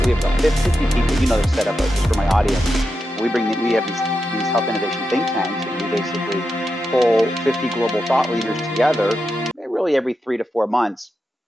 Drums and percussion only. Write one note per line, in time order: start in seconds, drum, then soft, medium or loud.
0.04 kick loud
0.04 closed hi-hat medium
0.22 closed hi-hat medium
0.39 snare loud
0.39 closed hi-hat loud
0.56 open hi-hat medium
0.65 kick loud
0.74 closed hi-hat medium
0.91 closed hi-hat medium
1.09 snare loud
1.09 closed hi-hat medium
1.18 kick loud
1.26 open hi-hat medium
1.44 kick loud
1.44 closed hi-hat loud
1.52 snare soft
1.61 closed hi-hat medium
1.79 snare loud
1.79 closed hi-hat loud
1.96 open hi-hat medium
2.05 kick loud
2.13 closed hi-hat loud
2.31 kick loud
2.31 closed hi-hat medium
2.48 snare loud
2.48 closed hi-hat medium
2.57 kick medium
2.66 snare medium
2.66 open hi-hat medium
2.75 snare medium
2.83 closed hi-hat medium
3.01 closed hi-hat medium
3.18 closed hi-hat medium
3.36 closed hi-hat medium
3.53 closed hi-hat medium
3.70 closed hi-hat medium
3.88 closed hi-hat medium
4.05 closed hi-hat medium
4.23 closed hi-hat medium
4.40 closed hi-hat medium
4.58 closed hi-hat medium
4.75 closed hi-hat medium
4.93 closed hi-hat medium
5.10 closed hi-hat medium
5.28 closed hi-hat medium
5.45 closed hi-hat medium
5.62 closed hi-hat medium
5.80 closed hi-hat medium
5.97 closed hi-hat medium
6.15 closed hi-hat medium
6.32 closed hi-hat medium
6.50 closed hi-hat medium
6.67 closed hi-hat medium
6.84 closed hi-hat medium
7.02 closed hi-hat medium
7.19 closed hi-hat medium
7.37 closed hi-hat medium
7.54 closed hi-hat medium
7.72 closed hi-hat medium
7.89 closed hi-hat medium
8.06 closed hi-hat medium
8.24 closed hi-hat medium
8.41 closed hi-hat medium
8.59 closed hi-hat medium
8.76 closed hi-hat medium
8.94 closed hi-hat medium
9.11 closed hi-hat medium
9.29 closed hi-hat medium
9.46 closed hi-hat medium